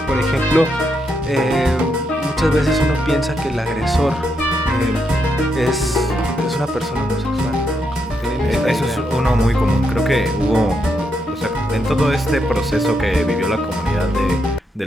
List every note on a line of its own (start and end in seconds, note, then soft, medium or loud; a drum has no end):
0.07 0.47 G#1 loud
0.07 0.31 C4 medium
0.07 0.22 G4 medium
0.07 0.22 A#4 medium
0.07 0.32 C5 medium
0.07 0.32 C6 medium
0.07 cowbell medium
0.07 low conga medium
0.07 low agogo loud
0.07 short guiro medium
0.07 maracas soft
0.22 0.30 D#4 medium
0.22 0.31 A#4 loud
0.22 cowbell medium
0.22 high conga soft
0.22 low agogo medium
0.22 long guiro medium
0.22 maracas medium
0.36 0.60 D#3 loud
0.36 0.60 D#4 loud
0.36 0.64 G#4 loud
0.36 0.64 C5 loud
0.36 0.60 D#5 loud
0.36 cowbell medium
0.36 high conga soft
0.36 maracas medium
0.50 1.17 C2 medium
0.50 cowbell medium
0.50 high conga medium
0.50 low timbale medium
0.50 low agogo loud
0.50 short guiro medium
0.50 maracas medium
0.65 0.77 A#3 medium
0.65 0.93 G4 medium
0.65 0.77 A#4 medium
0.65 0.93 A#4 medium
0.65 0.77 A#5 medium
0.65 cowbell medium
0.65 short guiro medium
0.65 maracas soft
0.79 1.03 D#3 medium
0.79 1.03 D#4 medium
0.79 1.03 D#5 medium
0.79 cowbell loud
0.79 low agogo medium
0.79 long guiro medium
0.79 maracas medium
0.94 high conga soft
0.94 low agogo loud
1.08 1.32 G3 medium
1.08 1.32 G4 medium
1.08 1.32 G5 medium
1.08 cowbell medium
1.08 high conga loud
1.08 low agogo loud
1.08 short guiro medium
1.08 maracas medium
1.22 1.49 A#1 medium
1.22 high conga soft
1.22 short guiro medium
1.22 maracas soft
1.36 1.49 G#3 medium
1.36 1.49 G#4 medium
1.36 1.49 G#5 medium
1.36 cowbell loud
1.36 high conga soft
1.36 high timbale loud
1.36 low agogo loud
1.36 long guiro medium
1.36 maracas medium
1.51 1.64 D2 medium
1.51 1.75 F3 medium
1.51 1.75 F4 medium
1.51 1.75 F5 medium
1.51 high conga soft
1.51 high timbale loud
1.51 maracas medium
1.65 2.31 D#2 medium
1.65 cowbell medium
1.65 high conga medium
1.65 low timbale medium
1.65 low agogo medium
1.65 short guiro medium
1.65 maracas medium
1.79 2.04 A#3 medium
1.79 2.04 A#4 medium
1.79 2.04 A#5 medium
1.79 high conga medium
1.79 low timbale loud
1.79 short guiro medium
1.79 maracas soft
1.94 cowbell loud
1.94 high conga soft
1.94 low agogo loud
1.94 long guiro medium
1.94 maracas medium
2.09 2.32 D#4 medium
2.09 2.36 D#4 medium
2.09 2.35 G4 medium
2.09 2.32 D#5 medium
2.09 2.33 D#6 medium
2.09 high conga soft
2.22 cowbell medium
2.22 high conga medium
2.22 low agogo medium
2.22 short guiro medium
2.22 maracas medium
2.37 2.77 G#1 medium
2.37 2.60 C4 medium
2.37 2.51 G4 medium
2.37 2.51 A#4 medium
2.37 2.61 C5 medium
2.37 2.61 C6 medium
2.37 cowbell medium
2.37 low conga medium
2.37 low agogo loud
2.37 short guiro medium
2.37 maracas soft
2.51 2.59 D#4 medium
2.51 2.59 A#4 medium
2.51 cowbell loud
2.51 high conga soft
2.51 low conga medium
2.51 low agogo medium
2.51 long guiro medium
2.51 maracas medium
2.66 2.89 D#3 loud
2.66 2.89 D#4 loud
2.66 2.93 G#4 medium
2.66 2.93 C5 loud
2.66 2.90 D#5 loud
2.66 cowbell medium
2.66 high conga soft
2.66 maracas medium
2.79 3.46 C2 medium
2.79 cowbell medium
2.79 high conga medium
2.79 low timbale medium
2.79 low agogo loud
2.79 short guiro medium
2.79 maracas medium
2.94 3.06 A#3 medium
2.94 3.22 G4 medium
2.94 3.06 A#4 medium
2.94 3.22 A#4 medium
2.94 3.06 A#5 medium
2.94 cowbell medium
2.94 short guiro medium
2.94 maracas soft
3.08 3.32 D#3 medium
3.08 3.32 D#4 medium
3.08 3.33 D#5 medium
3.08 cowbell loud
3.08 high conga soft
3.08 low agogo medium
3.08 maracas medium
3.23 high conga soft
3.23 low agogo medium
3.37 3.61 G3 medium
3.37 3.61 G4 medium
3.37 3.61 G5 medium
3.37 cowbell medium
3.37 high conga loud
3.37 low agogo medium
3.37 short guiro medium
3.37 maracas medium
3.51 3.78 A#1 medium
3.51 high conga soft
3.51 short guiro medium
3.51 maracas soft
3.66 3.78 G#3 medium
3.66 3.78 G#4 medium
3.66 3.78 G#5 medium
3.66 cowbell medium
3.66 high conga soft
3.66 low agogo loud
3.66 long guiro medium
3.66 maracas medium
3.80 3.93 D2 medium
3.80 4.04 F3 medium
3.80 4.05 F4 medium
3.80 4.05 F5 medium
3.80 high conga soft
3.94 4.60 D#2 loud
3.94 cowbell medium
3.94 high conga medium
3.94 low timbale medium
3.94 low agogo medium
3.94 short guiro medium
3.94 maracas medium
4.09 4.33 A#3 medium
4.09 4.33 A#4 medium
4.09 4.33 A#5 medium
4.09 high conga loud
4.09 short guiro medium
4.09 maracas soft
4.23 cowbell loud
4.23 low agogo loud
4.23 long guiro medium
4.23 maracas medium
4.37 4.61 D#4 medium
4.37 4.65 A#4 medium
4.37 4.65 D5 loud
4.37 4.61 D#5 medium
4.37 4.61 D#6 medium
4.37 high conga soft
4.37 maracas medium
4.51 cowbell medium
4.51 high conga loud
4.51 low agogo medium
4.51 short guiro medium
4.51 maracas medium
4.66 5.06 G#1 loud
4.66 4.90 C4 medium
4.66 4.96 G#4 medium
4.66 4.90 C5 medium
4.66 4.96 C5 loud
4.66 4.90 C6 medium
4.66 cowbell medium
4.66 low conga medium
4.66 low agogo loud
4.66 short guiro medium
4.66 maracas soft
4.80 cowbell loud
4.80 high conga soft
4.80 low conga medium
4.80 low agogo medium
4.80 long guiro medium
4.80 maracas medium
4.95 5.18 D#3 loud
4.95 5.18 D#4 loud
4.95 5.19 D#5 loud
4.95 cowbell medium
4.95 high conga soft
4.95 maracas medium
5.09 5.75 C2 medium
5.09 5.37 G#4 medium
5.09 5.37 C5 medium
5.09 cowbell medium
5.09 high conga medium
5.09 low timbale medium
5.09 low agogo loud
5.09 short guiro medium
5.09 maracas medium
5.23 5.35 A#3 medium
5.23 5.36 A#4 medium
5.23 5.36 A#5 medium
5.23 cowbell medium
5.23 high conga medium
5.23 short guiro medium
5.23 maracas soft
5.37 5.62 D#3 medium
5.37 5.62 D#4 medium
5.37 5.45 G4 medium
5.37 5.46 A#4 medium
5.37 5.62 D#5 medium
5.37 cowbell loud
5.37 high conga soft
5.37 low agogo medium
5.37 long guiro medium
5.37 maracas medium
5.52 5.93 D#4 medium
5.52 6.35 G4 medium
5.52 high conga soft
5.52 low agogo medium
5.52 maracas medium
5.66 5.90 G3 medium
5.66 5.90 G4 medium
5.66 5.91 G5 medium
5.66 cowbell medium
5.66 high bongo loud
5.66 high conga loud
5.66 low agogo medium
5.66 short guiro medium
5.66 maracas medium
5.80 6.21 A#1 loud
5.80 high bongo medium
5.80 high conga soft
5.80 short guiro medium
5.80 maracas soft
5.95 6.07 G#3 medium
5.95 6.07 G#4 medium
5.95 6.07 G#5 medium
5.95 cowbell loud
5.95 high bongo medium
5.95 high conga soft
5.95 low agogo loud
5.95 long guiro medium
5.95 maracas medium
6.09 6.33 F3 medium
6.09 6.33 F4 medium
6.09 6.33 F5 medium
6.09 low bongo loud
6.09 high conga soft
6.09 high timbale medium
6.19 high timbale loud
6.23 6.90 D#2 medium
6.23 cowbell medium
6.23 high conga medium
6.23 low agogo medium
6.23 short guiro medium
6.23 maracas medium
6.28 low timbale medium
6.38 6.50 A#3 medium
6.38 6.50 A#4 medium
6.38 6.50 A#5 medium
6.38 low bongo medium
6.38 high conga medium
6.38 low timbale medium
6.38 short guiro medium
6.38 maracas soft
6.52 cowbell loud
6.52 high conga soft
6.52 low agogo loud
6.52 long guiro medium
6.52 maracas medium
6.67 6.79 D#4 medium
6.67 6.79 D#5 medium
6.67 6.79 D#6 medium
6.67 high conga soft
6.67 maracas medium
6.81 6.93 A#3 medium
6.81 6.93 A#4 medium
6.81 6.93 A#5 medium
6.81 cowbell medium
6.81 high conga loud
6.81 low agogo medium
6.81 short guiro medium
6.81 maracas medium
6.95 7.35 G#1 medium
6.95 7.19 G#3 medium
6.95 7.19 G#4 medium
6.95 7.19 G#5 medium
6.95 cowbell medium
6.95 low conga medium
6.95 low agogo loud
6.95 short guiro medium
6.95 maracas soft
7.10 cowbell loud
7.10 high conga soft
7.10 low agogo medium
7.10 long guiro medium
7.10 maracas medium
7.24 7.48 C4 medium
7.24 7.48 C5 medium
7.24 7.48 C6 medium
7.24 cowbell medium
7.24 high conga soft
7.38 8.05 C2 medium
7.38 cowbell medium
7.38 high conga medium
7.38 low timbale medium
7.38 low agogo loud
7.38 short guiro medium
7.38 maracas medium
7.53 7.64 G3 medium
7.53 7.65 G4 medium
7.53 7.65 G5 medium
7.53 cowbell medium
7.53 high conga medium
7.53 short guiro medium
7.53 maracas soft
7.67 7.79 D#3 medium
7.67 7.80 D#4 medium
7.67 7.80 D#5 medium
7.67 cowbell loud
7.67 high conga soft
7.67 low agogo medium
7.67 long guiro medium
7.67 maracas medium
7.82 8.06 A#3 medium
7.82 8.06 A#4 medium
7.82 8.06 A#5 medium
7.82 high conga soft
7.82 low agogo medium
7.95 cowbell medium
7.95 high conga medium
7.95 low agogo medium
7.95 short guiro medium
7.95 maracas medium
8.10 8.37 A#1 medium
8.10 8.34 D3 medium
8.10 8.34 D4 medium
8.10 8.34 D5 medium
8.10 high conga soft
8.10 short guiro medium
8.10 maracas soft
8.25 cowbell loud
8.25 high conga soft
8.25 low agogo loud
8.25 long guiro medium
8.25 maracas medium
8.38 8.52 D2 medium
8.38 8.51 G#3 medium
8.38 8.51 G#4 medium
8.38 8.51 G#5 medium
8.38 high conga soft
8.53 9.20 D#2 loud
8.53 8.65 D3 loud
8.53 8.66 D4 loud
8.53 8.66 D5 loud
8.53 cowbell medium
8.53 high conga medium
8.53 low timbale medium
8.53 low agogo medium
8.53 short guiro medium
8.53 maracas medium
8.68 8.91 A#3 medium
8.68 8.91 A#4 medium
8.68 8.92 A#5 loud
8.68 high conga medium
8.68 short guiro medium
8.68 maracas soft
8.82 cowbell loud
8.82 high conga soft
8.82 low agogo loud
8.82 maracas medium
8.96 9.08 D#4 medium
8.96 9.08 D#5 medium
8.96 9.09 D#6 medium
8.96 high conga soft
9.11 9.23 A#3 medium
9.11 9.23 A#4 medium
9.11 9.23 A#5 medium
9.11 cowbell medium
9.11 high conga loud
9.11 low agogo medium
9.11 short guiro medium
9.11 maracas medium
9.25 9.65 G#1 loud
9.25 9.49 G#3 medium
9.25 9.49 G#4 medium
9.25 9.49 G#5 medium
9.25 cowbell medium
9.25 low conga medium
9.25 low agogo loud
9.25 short guiro medium
9.25 maracas soft
9.39 cowbell loud
9.39 high conga soft
9.39 low conga medium
9.39 low agogo medium
9.39 long guiro medium
9.39 maracas medium
9.54 9.78 C4 medium
9.54 9.78 C5 medium
9.54 9.78 C6 medium
9.54 cowbell medium
9.54 high conga soft
9.68 10.35 C2 loud
9.68 cowbell medium
9.68 high conga medium
9.68 low timbale medium
9.68 low agogo loud
9.68 short guiro medium
9.68 maracas medium
9.83 9.95 G3 medium
9.83 9.95 G4 medium
9.83 9.95 G5 medium
9.83 cowbell medium
9.83 short guiro medium
9.83 maracas soft
9.97 10.09 D#3 medium
9.97 10.09 D#4 medium
9.97 10.10 D#5 medium
9.97 cowbell loud
9.97 high conga soft
9.97 low agogo medium
9.97 long guiro medium
9.97 maracas medium
10.12 10.35 A#3 medium
10.12 10.35 A#4 medium
10.12 10.36 A#5 medium
10.12 high conga soft
10.12 low agogo medium
10.12 maracas medium
10.26 cowbell medium
10.26 high conga loud
10.26 low agogo medium
10.26 short guiro medium
10.26 maracas medium
10.40 10.67 A#1 loud
10.40 10.64 D3 medium
10.40 10.64 D4 medium
10.40 10.64 D5 medium
10.40 high conga soft
10.40 short guiro medium
10.40 maracas soft
10.55 cowbell loud
10.55 high conga soft
10.55 low agogo loud
10.55 long guiro medium
10.55 maracas medium
10.69 10.82 D2 medium
10.69 10.82 G#3 medium
10.69 10.82 G#4 medium
10.69 10.82 G#5 medium
10.69 high conga soft
10.69 maracas medium
10.83 11.50 D#2 medium
10.83 10.96 D3 medium
10.83 10.96 D4 medium
10.83 10.96 D5 medium
10.83 cowbell medium
10.83 high conga medium
10.83 low timbale medium
10.83 low agogo medium
10.83 short guiro medium
10.83 maracas medium
10.98 11.22 A#3 medium
10.98 11.22 A#4 medium
10.98 11.22 A#5 medium
10.98 high conga medium
10.98 short guiro medium
10.98 maracas soft
11.12 cowbell loud
11.12 high conga soft
11.12 low agogo medium
11.12 long guiro medium
11.12 maracas medium
11.27 11.39 D#4 medium
11.27 11.39 D#5 medium
11.27 11.39 D#6 medium
11.27 high conga soft
11.41 11.53 A#3 medium
11.41 11.54 A#4 medium
11.41 11.54 A#5 medium
11.41 cowbell medium
11.41 high conga medium
11.41 low agogo medium
11.41 short guiro medium
11.41 maracas medium
11.55 11.95 G#1 medium
11.55 11.80 G#3 medium
11.55 11.80 G#4 medium
11.55 11.80 G#5 medium
11.55 cowbell medium
11.55 low conga medium
11.55 low agogo loud
11.55 short guiro medium
11.55 maracas soft
11.69 cowbell loud
11.69 high conga soft
11.69 low agogo medium
11.69 long guiro medium
11.69 maracas medium
11.84 12.08 C4 medium
11.84 12.08 C5 medium
11.84 12.09 C6 medium
11.84 cowbell medium
11.84 high conga soft
11.84 maracas medium
11.98 12.65 C2 loud
11.98 cowbell medium
11.98 high conga medium
11.98 low timbale medium
11.98 low agogo loud
11.98 short guiro medium
11.98 maracas medium
12.13 12.25 G3 medium
12.13 12.25 G4 medium
12.13 12.25 G5 medium
12.13 cowbell medium
12.13 short guiro medium
12.13 maracas soft
12.27 12.40 D#3 medium
12.27 12.40 D#4 medium
12.27 12.40 D#5 medium
12.27 cowbell loud
12.27 high conga soft
12.27 low agogo medium
12.27 long guiro medium
12.27 maracas medium
12.41 12.66 A#3 medium
12.41 12.66 A#4 medium
12.41 12.67 A#5 medium
12.41 high conga soft
12.41 low agogo medium
12.56 cowbell medium
12.56 high conga medium
12.56 low agogo loud
12.56 short guiro medium
12.56 maracas medium
12.70 12.97 A#1 medium
12.70 12.95 D3 medium
12.70 12.95 D4 medium
12.70 12.95 D5 medium
12.70 high conga soft
12.70 short guiro medium
12.70 maracas soft
12.85 cowbell loud
12.85 high conga soft
12.85 low agogo loud
12.85 long guiro medium
12.85 maracas medium
12.99 13.13 D2 medium
12.99 13.12 G#3 medium
12.99 13.12 G#4 medium
12.99 13.12 G#5 medium
12.99 high conga soft
13.13 13.80 D#2 loud
13.13 13.26 D3 medium
13.13 13.26 D4 medium
13.13 13.27 D5 medium
13.13 cowbell medium
13.13 high conga medium
13.13 low timbale medium
13.13 low agogo medium
13.13 short guiro medium
13.13 maracas medium
13.28 13.52 A#3 medium
13.28 13.52 A#4 medium
13.28 13.52 A#5 medium
13.28 high conga medium
13.28 short guiro medium
13.28 maracas soft
13.42 cowbell loud
13.42 high conga soft
13.42 low agogo loud
13.42 long guiro medium
13.42 maracas medium
13.57 13.69 D#4 medium
13.57 13.69 D#5 medium
13.57 13.69 D#6 medium
13.57 high conga soft
13.71 13.84 A#3 medium
13.71 13.84 A#4 medium
13.71 13.84 A#5 medium
13.71 cowbell medium
13.71 high conga loud
13.71 low agogo medium
13.71 short guiro medium
13.71 maracas medium
13.85 14.26 G#1 loud
13.85 14.09 G#3 medium
13.85 14.10 G#4 medium
13.85 14.10 G#5 medium
13.85 cowbell medium
13.85 low conga medium
13.85 low agogo loud
13.85 short guiro medium
13.85 maracas soft
14.00 cowbell loud
14.00 high conga soft
14.00 low conga medium
14.00 low agogo medium
14.00 long guiro medium
14.00 maracas medium
14.14 14.38 C4 medium
14.14 14.38 C5 medium
14.14 14.39 C6 medium
14.14 cowbell medium
14.14 high conga soft
14.14 maracas medium
14.29 14.58 C2 medium
14.29 cowbell medium
14.29 high conga medium
14.29 low timbale medium
14.29 low agogo loud
14.29 short guiro medium
14.29 maracas medium
14.44 14.56 G3 medium
14.44 14.56 G4 medium
14.44 14.56 G5 medium
14.44 cowbell medium
14.44 high conga medium
14.44 short guiro medium
14.44 maracas soft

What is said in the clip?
Por ejemplo, eh, muchas veces uno piensa que el agresor eh, es, es una persona homosexual, ¿no? Tienen e, esta Eso es uno muy común. Creo que hubo, o sea, en todo este proceso que vivió la comunidad de, de